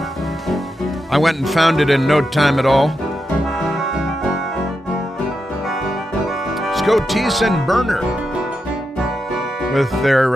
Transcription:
Already playing: G3 C#4
0.01 F#4
0.15 C#2 C#3 E3 G3 C#4 E4
0.20 E4
0.46 F#1 B2 F#3 B3 C#4 F#4
0.77 C#2 B2 F#3 B3 C#4 F#4
0.84 E4
0.94 D4
1.02 E4
1.11 F#1 C#3 F#3 A#3 C#4 F#4
1.27 F1
1.42 G1 D3 F#3 G3 B3 F#4
1.58 F#3 B3 D4
1.73 D2 G3 B3 F#4
1.83 F#4
1.89 B3 E4
2.05 G1 G3 B3 F#4
2.21 D2 F#4
2.36 E2 B2 D3 G3 B3 D4 E4
2.67 B1 B2 D3 G3 B3 D4 E4
2.85 C#4
2.97 E2 B2 D3 G3 B3 D4 E4
3.28 C#2 C#3 E3 G3 C#4 E4
3.44 G3 C#4 E4
3.60 G1 C#3 E3 G3 C#4 E4
3.76 C#4 F#4
3.92 C#2 C#3 E3 G3 C#4 E4
4.07 G4
4.21 F#1 C#3 F#3 A#3 C#4 F#4
4.51 C#2 F#3 A#3 C#4 E4
4.56 C#3 F#3 A#3 C#4 F#4
4.67 D4
4.84 F#1 C#3 F#3 A#3 C#4 F#4
5.01 F1
5.16 G1 B2 D3 G3 B3 D4 G4
5.20 D4
5.30 G3 E4
5.34 B3
5.49 D2 B2 D3 G3 B3 D4 G4
5.64 B3 D4 F#4
5.80 G1 B2 D3 G3 B3 D4 G4
5.96 G4
6.12 G1 B2 D3 G3 B3 D4 E4
6.26 B3 D4 F#4
6.45 G1 B2 D3 G3 B3 D4 E4
6.59 B3 D4 G4
6.75 G1 B2 D3 G3 B3 D4 E4
6.90 F1 B4
7.07 G1 B2 D3 G3 B3 D4 G4
7.23 F#3 A#3 C#4
7.39 F#1 C#3 F#3 A#3 C#4 F#4
7.52 E4
7.70 C#2 C#3 F#3 A#3 C#4 F#4
7.86 D3 F#3 B3
8.00 B1 B2 D3 B3 D4 F#4
8.18 D4
8.31 F#1 B2 D3 B3 D4 E4 F#4
8.52 F#4
8.64 B1 B2 D3 B3 D4 F#4
8.95 B1 B2 D3 B3 D4 F#4 B4
9.29 F#1 B2 D3 B3 D4 F#4 B4 D5
9.59 B1 B2 D3 B3 D4 F#4
9.91 B1 B2 D3 G3 B3 D4 G4 B4 E5

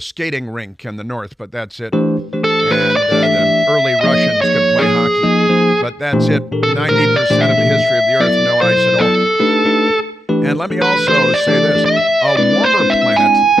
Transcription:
1.93 E3 A3 D4 G4 C5
2.19 G4 B4
2.33 E3 A3 D4 G4 C5
2.44 A4
2.70 E3 A3 D4 G4 B4 C5
2.96 G4 C5 D5
3.12 E3 A3 D4 G4 A4
3.23 E5
3.38 E3 A3 D4 G4 D5
3.66 G4 A4
4.01 F3 A#3 D#4 G#4 C#5 D#5
4.30 G#4 A#4
4.41 F3 A#3 D#4 G#4 C#5
4.79 F3 A#3 D#4 G#4 C#5
5.08 G#4 C5
5.23 F3 A#3 D#4 G#4 D#5
5.49 F3 A#3 D#4 G#4 C5
5.76 G#4 C5
6.13 A#2 E3 A3 D4 G4 C5
6.39 G4 C5
6.52 A#2 E3 D4 G4 A4 A#4
6.63 A4
6.89 A#2 E3 A3 D4 G4 A#4 C5
7.16 D5
7.30 A#2 E3 A3 D4 G4 C5
7.41 E5
7.58 A#2 E3 A3 D4 G4 A4
8.20 F#3 B3 E4 A4 D5
8.46 A4 E5
8.61 B2 F#3 E4 A4 C5
8.99 F#3 B3 E4 A4 D5
9.28 G4
9.40 A3 D4 D#4 G4 B4
9.65 A3 D4 D#4 G4 B4
9.91 G4 A4
10.29 E3 A3 D4 G4 B4
10.56 G4 B4
10.70 E3 A3 D4 G4 A4
10.82 B4
11.08 E3 A3 D4 G4 A4 C5
11.34 G4 B4 D5
11.47 E3 A3 D4 G4 A4
11.75 E3 A3 D4 G4 A4
11.86 E5
12.01 G4 B4
12.37 G#3 C4 D4 E4 B4 D5
12.64 E4 B4 C5
12.80 G#3 C4 D4 E4 B4
12.90 E5
13.16 G#3 C4 D4 E4 D5 G#5
13.43 E4 B4

